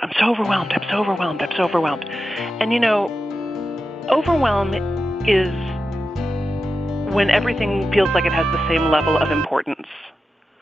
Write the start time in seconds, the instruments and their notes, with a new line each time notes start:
0.44 steel-string acoustic guitar C3 G3 C4 E4
0.92 steel-string acoustic guitar E3
1.17 steel-string acoustic guitar C4
1.39 steel-string acoustic guitar G2 G4
1.64 steel-string acoustic guitar G3
1.87 steel-string acoustic guitar E3
2.13 steel-string acoustic guitar C4
2.36 steel-string acoustic guitar A#2 A#3 D4 F4
2.83 steel-string acoustic guitar D3
3.08 steel-string acoustic guitar D4
3.30 steel-string acoustic guitar F2 E4
3.55 steel-string acoustic guitar A#3
3.78 steel-string acoustic guitar D3
4.02 steel-string acoustic guitar D4
4.25 fingered electric bass F1, steel-string acoustic guitar F2 A3 C4 F4
4.72 steel-string acoustic guitar F3
4.97 steel-string acoustic guitar C4
5.20 fingered electric bass C2, steel-string acoustic guitar C3 F4
5.45 steel-string acoustic guitar A3
5.68 steel-string acoustic guitar E2
5.92 steel-string acoustic guitar F2
6.15 fingered electric bass G1, steel-string acoustic guitar G2 B3 D4 G4
6.63 fingered electric bass G1, steel-string acoustic guitar D3
6.88 steel-string acoustic guitar D4
7.10 fingered electric bass A1, steel-string acoustic guitar G2 G4
7.35 steel-string acoustic guitar B3
7.58 fingered electric bass B1, steel-string acoustic guitar A2
7.82 steel-string acoustic guitar B2
8.05 fingered electric bass C2, steel-string acoustic guitar C3 C4, pedal steel guitar C5
8.29 steel-string acoustic guitar E4, pedal steel guitar D5
8.53 steel-string acoustic guitar E3 C4
8.76 steel-string acoustic guitar G3, pedal steel guitar E5
8.99 fingered electric bass G1, steel-string acoustic guitar G2, pedal steel guitar C5
9.25 steel-string acoustic guitar C4, pedal steel guitar C5